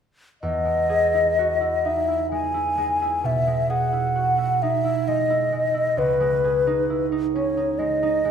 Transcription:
0.42 E2 D#5
0.65 G#3
0.89 G#4
1.14 E4
1.39 F#4
1.61 E4
1.85 D#4 E5
2.08 E4
2.32 G#3 G#5
2.54 E4
2.77 G#3
3.02 E4
3.24 B2 E5
3.47 G#3
3.70 G#4 F#5
3.92 E4
4.16 F#4
4.38 E4
4.62 D#4 E5
4.85 E4
5.08 G#3 D#5
5.30 E4
5.52 G#3
5.74 E4
5.97 C#2 B4
6.20 G#3
6.44 G#4
6.67 D#4
6.90 E4
7.12 D#4
7.35 C#4 C#5
7.57 D#4
7.79 G#3 D#5
8.03 D#4
8.25 G#3

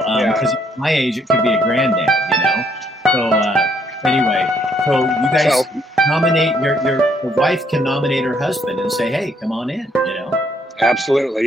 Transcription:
0.01 E5
0.07 E5
0.15 E5
0.22 E5
0.30 E5
0.37 E5
0.45 E5
1.30 E5
1.39 E5
1.46 E5
1.54 E5
1.62 E5
1.70 E5
1.77 E5
1.85 E5
1.92 E5
2.08 G5
2.32 A5
2.44 G5
3.05 F#5
3.32 E5
3.55 G5
4.05 F#5
4.13 F#5
4.19 F#5
4.26 F#5
4.35 F#5
4.41 F#5
4.49 F#5
4.57 F#5
4.64 F#5
4.72 F#5
4.79 F#5
4.87 F#5
4.94 F#5
5.01 F#5
5.09 F#5
5.17 F#5
5.24 F#5
5.32 F#5
5.98 G5
6.23 E5
6.31 E5
6.39 E5
6.47 E5
6.55 E5
6.62 E5
6.69 E5
6.77 E5
6.85 E5
6.99 D5
7.38 C5
7.73 B4
7.80 B4
7.87 B4
7.96 B4
8.03 B4
8.10 B4
8.18 B4
8.25 B4
8.33 B4
8.41 B4
8.49 B4
8.57 B4
8.63 B4
8.71 B4
8.78 B4
8.85 B4
8.93 B4
9.00 B4
9.95 C5
10.32 E5
10.82 G5

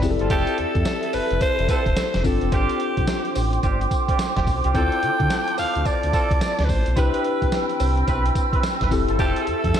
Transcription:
Already playing: D5
0.02 F1 C4 E4 G4 G#4 A4 E5, kick, open hi-hat, tambourine
0.11 A4
0.19 G1 C4 E4 F4 A4, closed hi-hat
0.30 F1 C4 E4 F4 G4 A4, kick, closed hi-hat, tambourine, cowbell
0.47 closed hi-hat
0.58 F2 A4, closed hi-hat
0.75 F2, kick, closed hi-hat
0.85 snare, closed hi-hat, tambourine, cowbell
1.03 closed hi-hat
1.13 F1 B4, open hi-hat, tambourine, cowbell
1.31 F1, closed hi-hat
1.41 F1 C5, kick, closed hi-hat, tambourine, cowbell
1.59 F1, closed hi-hat
1.69 C4 E4 F4 A4 C5, kick, closed hi-hat, tambourine
1.86 E1, kick, closed hi-hat
1.96 snare, closed hi-hat, tambourine, cowbell
2.14 F1, snare, closed hi-hat
2.24 G1 C4 D4 F4 A4 C5 G5 D6, kick, open hi-hat, tambourine
2.41 F1, closed hi-hat
2.52 G1 C4 D4 F4 G4, kick, closed hi-hat, tambourine, cowbell
2.69 closed hi-hat
2.80 closed hi-hat
2.97 C2, kick, closed hi-hat
3.07 snare, closed hi-hat, tambourine, cowbell
3.25 closed hi-hat
3.35 A1, open hi-hat, tambourine, cowbell
3.53 closed hi-hat
3.63 G1 C4 D4 F4 G4, kick, closed hi-hat, tambourine, cowbell
3.81 closed hi-hat
3.91 kick, closed hi-hat, tambourine
4.08 C4 D4 F4 G4, kick, closed hi-hat
4.19 snare, closed hi-hat, tambourine, cowbell
4.36 F1 C4 D4 F4 G4, kick, snare, closed hi-hat
4.47 B1, kick, open hi-hat, tambourine
4.64 C2 C4 D4 F4 G4, closed hi-hat
4.74 D2 C4 D4 E4 F4 A4 G5 A5, kick, closed hi-hat, tambourine, cowbell
4.92 closed hi-hat
5.03 D3, closed hi-hat
5.20 D3, kick, closed hi-hat
5.30 snare, closed hi-hat, tambourine, cowbell
5.48 closed hi-hat
5.58 D2 F5, open hi-hat, tambourine, cowbell
5.75 D2, closed hi-hat
5.85 D2 D5, kick, closed hi-hat, tambourine, cowbell
6.03 D2, closed hi-hat
6.13 C4 D4 F4 A4, kick, closed hi-hat, tambourine
6.31 C2, kick, closed hi-hat
6.41 snare, closed hi-hat, tambourine, cowbell
6.59 D2, snare, closed hi-hat
6.64 B4
6.69 A1 C5, kick, open hi-hat, tambourine
6.86 B1, closed hi-hat
6.92 C4 D4 C5
6.96 C2 C4 E4 G4 B4 G5 B5 E6, kick, closed hi-hat, tambourine, cowbell
7.14 closed hi-hat
7.25 closed hi-hat
7.42 B1, kick, closed hi-hat
7.52 snare, closed hi-hat, tambourine, cowbell
7.69 closed hi-hat
7.80 C2, open hi-hat, tambourine, cowbell
7.97 closed hi-hat
8.07 B1 C4 E4 G4 B4, kick, closed hi-hat, tambourine, cowbell
8.26 closed hi-hat
8.35 kick, closed hi-hat, tambourine
8.53 C4 E4 G4 B4, kick, closed hi-hat
8.63 snare, closed hi-hat, tambourine, cowbell
8.81 G1 C4 E4 G4 B4, kick, snare, closed hi-hat
8.91 F1 C4 E4 G4 A4 E5 A5, kick, open hi-hat, tambourine
9.08 G1 C4 E4 F4 A4, closed hi-hat
9.19 F1 C4 E4 F4 G4 A4, kick, closed hi-hat, tambourine, cowbell
9.36 closed hi-hat
9.42 G#4
9.47 F2 A4, closed hi-hat
9.64 F2, kick, closed hi-hat
9.74 snare, closed hi-hat, tambourine, cowbell

